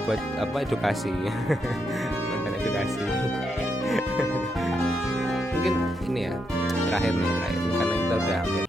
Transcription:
Already playing: woodwind section C4, trombone section D#4, trumpet section G#4, flute section G#4
0.15 tuba D#2, trombone section C4, concert bass drum, snare
0.41 french horn section G#3 C4 D#4
0.53 snare
0.63 tuba A#1, woodwind section G#3, trombone section C#4, trumpet section F4, flute section F4, concert bass drum, snare, crash
0.86 woodwind section G3, french horn section G3 C#4 D#4, trumpet section D#4, flute section D#4, snare
1.01 snare
1.14 tuba A#1, concert bass drum
1.37 french horn section G3 C#4 D#4, snare
1.59 tuba A#1, woodwind section A#3, trombone section D#4, trumpet section G4, flute section G4, concert bass drum, snare
1.74 snare
1.85 french horn section G3 C#4 D#4, snare
2.09 tuba A#1, woodwind section G4, trumpet section C#5, flute section C#5, concert bass drum, snare
2.34 french horn section G3 C#4 D#4
2.47 snare
2.57 tuba C2, trombone section D#4, woodwind section G#4, trumpet section D#5, flute section D#5, concert bass drum, snare, crash
2.83 french horn section G#3 C4 D#4, snare
2.94 woodwind section G#4, trumpet section F5, flute section F5, snare
3.06 tuba C2, trombone section C4, woodwind section A#4, trumpet section G5, flute section G5, concert bass drum
3.32 french horn section G#3 C4 D#4, snare
3.44 woodwind section G#4, trumpet section F5, flute section F5
3.56 tuba C2, woodwind section G#4, trumpet section D#5, flute section D#5, concert bass drum, snare
3.69 snare
3.80 french horn section G#3 C4 D#4, woodwind section D#4, trumpet section C5, flute section C5, snare
4.05 tuba C2, trombone section D#4, concert bass drum, snare
4.30 french horn section G#3 C4 D#4
4.43 snare
4.53 tuba F2, woodwind section C#4, trombone section F4, trumpet section A#4, flute section A#4, concert bass drum, snare, crash
4.77 french horn section G#3 C4 F4, woodwind section C4, trumpet section G#4, flute section G#4, snare
4.91 snare
5.03 tuba C2, trombone section C4, concert bass drum
5.27 french horn section G#3 C4 F4, snare
5.51 tuba F2, woodwind section F4, trumpet section C5, flute section C5, concert bass drum, snare
5.76 french horn section G#3 C4 F4
6.01 tuba C2, trombone section G#3, concert bass drum, snare
6.26 french horn section G#3 C4 F4
6.48 tuba F2, trombone section A#3, woodwind section F4, trumpet section D5, flute section D5, concert bass drum, snare, crash
6.72 french horn section G#3 A#3 D4, woodwind section D4, trumpet section A#4, flute section A#4, snare
6.87 snare
6.99 tuba F2, trombone section D4, concert bass drum
7.22 french horn section G#3 A#3 D4, woodwind section D#4, trumpet section C5, flute section C5, snare
7.46 tuba F2, woodwind section F4, trumpet section D5, flute section D5, concert bass drum, snare
7.59 snare
7.70 french horn section G#3 A#3 D4, woodwind section F4, trumpet section D5, flute section D5, snare
7.95 tuba F2, trombone section C4, concert bass drum, snare
8.17 french horn section G#3 A#3 D4, woodwind section G#4, trumpet section F5, flute section F5
8.32 snare
8.42 tuba G2, trombone section A#3, woodwind section G4, trumpet section D#5, flute section D#5, concert bass drum, snare, crash

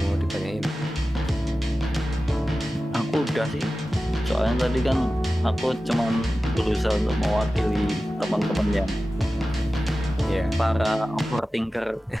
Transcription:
Already playing: sub bass E2, reed electric piano D3 A3 C#4 E4
0.30 open hi-hat
0.63 snare, open hi-hat
0.82 snare
0.96 sub bass B1, open hi-hat
1.15 snare
1.28 sub bass B1, reed electric piano D3 A3 C#4, kick, open hi-hat
1.32 reed electric piano E4
1.47 closed hi-hat
1.62 open hi-hat
1.81 snare
1.94 snare, open hi-hat
2.13 closed hi-hat
2.28 reed electric piano D3 A3 C#4, kick, open hi-hat
2.32 reed electric piano E4
2.48 snare
2.61 open hi-hat
2.94 open hi-hat
3.13 snare
3.27 snare, open hi-hat
3.45 closed hi-hat
3.61 snare, open hi-hat
3.79 closed hi-hat
3.92 sub bass B1, reed electric piano E3 A3, kick, open hi-hat
3.96 reed electric piano F#4
4.13 snare
4.27 open hi-hat
4.46 snare
4.59 snare, open hi-hat
4.77 closed hi-hat
4.91 reed electric piano E3 A3, kick, open hi-hat
4.95 reed electric piano F#4
5.24 sub bass E2, open hi-hat
5.58 open hi-hat
5.91 snare, open hi-hat
6.10 snare
6.23 sub bass B1, open hi-hat
6.43 snare
6.55 sub bass B1, reed electric piano E3 A3, kick, open hi-hat
6.60 reed electric piano F#4
6.75 closed hi-hat
6.90 open hi-hat
7.10 snare
7.23 snare, open hi-hat
7.41 closed hi-hat
7.55 reed electric piano E3 A3 F#4, kick, open hi-hat
7.75 snare
7.89 open hi-hat
8.23 open hi-hat
8.37 reed electric piano E3 A3
8.42 reed electric piano E4, snare
8.55 sub bass B1, snare, open hi-hat
8.73 closed hi-hat
8.88 sub bass F#1, open hi-hat
9.19 sub bass B1, reed electric piano D3 A3 C#4, kick, open hi-hat
9.24 reed electric piano E4
9.41 snare
9.54 open hi-hat
9.73 snare
9.87 snare, open hi-hat
10.04 closed hi-hat
10.18 reed electric piano D3 A3 C#4, kick, open hi-hat
10.23 reed electric piano E4
10.52 sub bass E2, open hi-hat
10.85 open hi-hat
11.19 snare, open hi-hat

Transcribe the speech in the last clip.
mau ditanyain? Aku udah sih. Soalnya tadi kan aku cuman berusaha untuk mewakili teman-teman yang Iya. para overthinker.